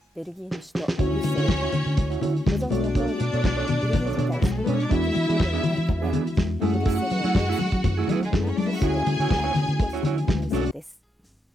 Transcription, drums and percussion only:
0.52 snare
0.75 snare
0.88 snare
0.99 kick, closed hi-hat
1.23 closed hi-hat, muted conga
1.38 closed hi-hat
1.48 kick, snare, high conga
1.63 closed hi-hat
1.72 closed hi-hat, low conga
1.86 closed hi-hat
1.97 kick, closed hi-hat, muted conga
2.12 closed hi-hat
2.21 closed hi-hat, low conga
2.37 closed hi-hat
2.46 kick, snare, high conga
2.61 closed hi-hat
2.70 closed hi-hat, high conga
2.84 closed hi-hat
2.95 kick, closed hi-hat
3.08 closed hi-hat
3.20 closed hi-hat, muted conga
3.33 closed hi-hat
3.44 kick, snare, high conga
3.67 closed hi-hat, low conga
3.81 closed hi-hat
3.93 kick, closed hi-hat, muted conga, low conga
4.07 closed hi-hat
4.17 closed hi-hat, low conga
4.32 closed hi-hat
4.42 kick, snare, high conga
4.66 closed hi-hat, high conga
4.80 closed hi-hat
4.91 kick, closed hi-hat
5.03 closed hi-hat
5.15 closed hi-hat, muted conga
5.30 closed hi-hat
5.39 kick, snare, high conga
5.63 closed hi-hat, muted conga, low conga
5.77 closed hi-hat
5.88 kick, closed hi-hat, muted conga
6.13 closed hi-hat, low conga
6.27 closed hi-hat
6.37 kick, snare, high conga
6.62 open hi-hat, high conga
6.74 closed hi-hat
6.86 kick, closed hi-hat
7.10 closed hi-hat, muted conga
7.24 closed hi-hat
7.35 kick, snare, high conga
7.59 open hi-hat, low conga
7.72 kick, closed hi-hat
7.84 kick, closed hi-hat, muted conga, low conga
8.08 closed hi-hat, low conga
8.23 closed hi-hat
8.33 kick, snare, high conga
8.47 closed hi-hat
8.57 open hi-hat, high conga
8.71 closed hi-hat
8.82 kick, closed hi-hat
9.06 closed hi-hat, muted conga
9.20 closed hi-hat
9.30 kick, snare, high conga
9.54 snare, closed hi-hat, low conga
9.68 closed hi-hat
9.79 kick, closed hi-hat, muted conga
9.94 closed hi-hat
10.03 closed hi-hat, low conga
10.18 closed hi-hat
10.27 kick, snare, high conga
10.42 closed hi-hat
10.52 open hi-hat, high conga
10.66 closed hi-hat

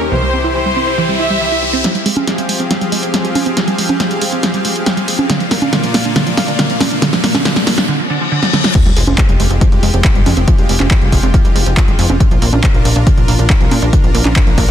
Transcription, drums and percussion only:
1.84 snare, closed hi-hat
1.95 closed hi-hat
2.06 open hi-hat
2.17 closed hi-hat, high conga
2.27 snare, closed hi-hat
2.38 closed hi-hat
2.49 open hi-hat
2.60 closed hi-hat
2.71 snare, closed hi-hat
2.81 closed hi-hat
2.92 open hi-hat
3.03 closed hi-hat
3.14 snare, closed hi-hat
3.25 closed hi-hat
3.35 open hi-hat, high conga
3.46 closed hi-hat
3.57 snare, closed hi-hat
3.68 closed hi-hat
3.78 open hi-hat
3.89 closed hi-hat, high conga
4.00 snare, closed hi-hat
4.11 closed hi-hat
4.21 open hi-hat
4.32 closed hi-hat
4.43 snare, closed hi-hat
4.54 closed hi-hat
4.65 open hi-hat
4.76 closed hi-hat
4.86 snare, closed hi-hat
4.97 closed hi-hat
5.08 open hi-hat
5.19 closed hi-hat, high conga
5.30 snare, closed hi-hat
5.40 closed hi-hat
5.51 snare, open hi-hat
5.62 closed hi-hat, high conga
5.73 snare, closed hi-hat
5.84 closed hi-hat
5.94 snare, open hi-hat
6.05 closed hi-hat
6.16 snare, closed hi-hat
6.27 closed hi-hat
6.37 snare, open hi-hat
6.48 closed hi-hat
6.59 snare, closed hi-hat
6.70 closed hi-hat
6.81 snare, open hi-hat, high conga
6.91 closed hi-hat
7.02 snare, closed hi-hat
7.13 snare, closed hi-hat
7.24 snare, open hi-hat
7.35 snare, high conga
7.45 snare, closed hi-hat
7.56 snare, closed hi-hat
7.67 snare, open hi-hat
7.78 snare, closed hi-hat
8.43 snare
8.53 snare
8.64 snare
8.75 kick, closed hi-hat, crash
8.86 closed hi-hat
8.97 open hi-hat
9.07 closed hi-hat, high conga
9.18 kick, clap, closed hi-hat
9.29 closed hi-hat
9.40 open hi-hat
9.51 closed hi-hat
9.61 kick, closed hi-hat
9.72 closed hi-hat
9.83 open hi-hat
9.94 closed hi-hat
10.04 kick, clap, closed hi-hat
10.15 closed hi-hat
10.26 open hi-hat, high conga
10.37 closed hi-hat
10.48 kick, closed hi-hat
10.58 closed hi-hat
10.69 open hi-hat
10.80 clap, closed hi-hat, high conga
10.91 kick, clap, closed hi-hat
11.02 closed hi-hat
11.12 kick, open hi-hat
11.23 closed hi-hat
11.34 kick, closed hi-hat
11.45 closed hi-hat
11.56 open hi-hat
11.66 closed hi-hat
11.77 kick, clap, closed hi-hat
11.88 closed hi-hat
11.99 open hi-hat
12.10 closed hi-hat, high conga
12.20 kick, closed hi-hat
12.31 closed hi-hat
12.42 open hi-hat
12.53 closed hi-hat, high conga
12.63 kick, clap, closed hi-hat
12.74 closed hi-hat
12.85 open hi-hat
12.96 closed hi-hat
13.07 kick, closed hi-hat
13.18 closed hi-hat
13.28 open hi-hat
13.39 closed hi-hat
13.50 kick, clap, closed hi-hat
13.61 closed hi-hat
13.71 open hi-hat, high conga
13.82 closed hi-hat
13.93 kick, closed hi-hat
14.04 closed hi-hat
14.15 open hi-hat
14.25 clap, closed hi-hat, high conga
14.36 kick, clap, closed hi-hat
14.47 closed hi-hat
14.58 kick, open hi-hat

